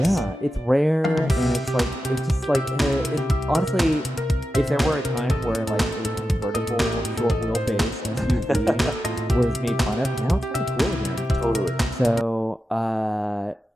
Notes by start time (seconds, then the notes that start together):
Already playing: D4 F4 A4 F5
0.05 A1, closed hi-hat
0.17 A1 D5, closed hi-hat
1.04 D4 F4 A4 F5, high tom
1.17 mid tom
1.30 C2 C4 E4 G4 E5, kick, closed hi-hat, crash
1.42 closed hi-hat
1.55 C3, closed hi-hat
1.67 C3 G4, closed hi-hat
1.80 C2, kick, snare, clap, closed hi-hat
1.92 closed hi-hat
2.05 C3 G4, closed hi-hat
2.17 C3, closed hi-hat
2.30 C2, kick, closed hi-hat
2.42 G4, closed hi-hat
2.55 C3 C4 E4 G4 E5, closed hi-hat
2.67 C3, closed hi-hat
2.80 C2 E4, kick, snare, clap, closed hi-hat
2.92 closed hi-hat
3.05 C3, closed hi-hat
3.17 C3 G4, closed hi-hat
3.29 C2 C4 E4 G4 E5, kick, closed hi-hat
3.42 closed hi-hat
3.55 C3 A#4, closed hi-hat
3.67 C3, closed hi-hat
3.80 C2, kick, snare, clap, closed hi-hat
3.92 closed hi-hat
4.05 C3, closed hi-hat
4.17 C3 A#4, closed hi-hat
4.30 C2, kick, closed hi-hat
4.42 closed hi-hat
4.54 C3 C4 E4 G4 C5 E5, kick, closed hi-hat
4.67 C3, closed hi-hat
4.80 C2 C5, kick, snare, clap, closed hi-hat
4.92 closed hi-hat
5.05 C3 A#4, closed hi-hat
5.17 C3, closed hi-hat
5.30 A1 C4 D#4 A4 D#5, kick, closed hi-hat
5.42 closed hi-hat
5.55 A2, closed hi-hat
5.67 A2 A4, closed hi-hat
5.80 A1, kick, snare, clap, closed hi-hat
5.92 closed hi-hat
6.05 A2 A4, closed hi-hat
6.17 A2, closed hi-hat
6.30 A1, kick, closed hi-hat
6.42 A4, closed hi-hat
6.54 A2 C4 D#4 A4 D#5, closed hi-hat
6.67 A2, closed hi-hat
6.80 A1 G4, kick, snare, clap, closed hi-hat
6.92 closed hi-hat
7.05 A2, closed hi-hat
7.17 A2 A4, closed hi-hat
7.29 A1 C4 D#4 A4 D#5, kick, closed hi-hat
7.43 closed hi-hat
7.55 A2 C5, closed hi-hat
7.67 A2, closed hi-hat
7.80 A1, kick, snare, clap, closed hi-hat
7.92 closed hi-hat
8.05 A2, closed hi-hat
8.17 A2 C5, closed hi-hat
8.30 A1, kick, closed hi-hat
8.42 closed hi-hat
8.55 A2 A#4, kick, closed hi-hat
8.67 A2, closed hi-hat
8.80 A1 A4, kick, snare, clap, closed hi-hat
8.92 closed hi-hat
9.05 A2 C4 D#4 F4 A4 D#5, closed hi-hat
9.17 A2, closed hi-hat
9.29 C2 C4 E4 G4 E5, kick, closed hi-hat
9.42 closed hi-hat
9.55 C3, closed hi-hat
9.67 C3 G4, closed hi-hat
9.80 C2, kick, snare, clap, closed hi-hat
9.92 closed hi-hat
10.05 C3 G4, closed hi-hat
10.17 C3, closed hi-hat
10.30 C2, kick, closed hi-hat
10.43 G4, closed hi-hat
10.54 C3 C4 E4 G4 E5, closed hi-hat
10.67 C3, closed hi-hat
10.80 C2 E4, kick, snare, clap, closed hi-hat
10.93 closed hi-hat
11.05 C3, closed hi-hat
11.17 C3 G4, closed hi-hat
11.30 C2 C4 E4 G4 E5, kick, closed hi-hat
11.43 closed hi-hat
11.55 C3 A#4, closed hi-hat
11.67 C3, closed hi-hat
11.80 C2, kick, snare, clap, closed hi-hat
11.93 closed hi-hat
12.05 C3, closed hi-hat
12.17 C3 A#4, closed hi-hat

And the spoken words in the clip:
yeah, it's rare and it's like it's just like uh, and honestly, if there were a time where like a convertible short wheelbase SUV was made fun of, now it's kind of cool again. Totally. So uh,